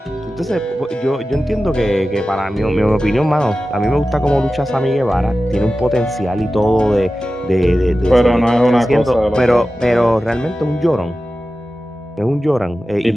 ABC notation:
X:1
M:3/4
L:1/16
Q:"Swing" 1/4=142
K:Em
V:1 name="Vibraphone"
G3 A B2 B2 e4 | ^d2 e2 c2 B2 A2 G2 | ^A3 B ^c3/2 ^d/2 c2 f4 | e2 f2 ^d2 c2 B2 A2 |
B3 c d2 d2 f4 | e2 f2 ^d2 ^c2 B2 ^A2 | F3 A B2 B2 ^d2 e2- | e8- e2 z2 |
e12- | e12 |]
V:2 name="Steel-string acoustic guitar"
z4 [CEAB]2 z2 [CEAB]2 z2 | z4 [EFGB]2 z2 [EFGB]2 z2 | z4 [^CEF^A]2 z2 [CEFA]2 z2 | z4 [B,^DFB]2 z2 [B,DFB]2 z2 |
z4 [B,DFA]2 z2 [B,DFA]2 z2 | z4 [^CEF^A]2 z2 [CEFA]2 z2 | z4 [B,^DFB]2 z2 [B,DFB]2 z2 | z4 [B,EGB]2 z2 [B,EGB]2 z2 |
[B,EGB]12- | [B,EGB]12 |]
V:3 name="Upright bass" clef=bass
A,,,8 z4 | E,,,8 z4 | F,,,8 z4 | B,,,8 z4 |
B,,,8 z4 | F,,,8 z4 | B,,,8 z4 | E,,8 F,,2 E,,2 |
E,,12- | E,,12 |]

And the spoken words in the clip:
Entonces, yo, yo entiendo que, para mi, mi, opinión, mano, a mí me gusta cómo lucha Sammy Guevara, tiene un potencial y todo de... de, de, pero no es una cosa. pero, pero realmente un llorón. Es un Joran. Eh, y,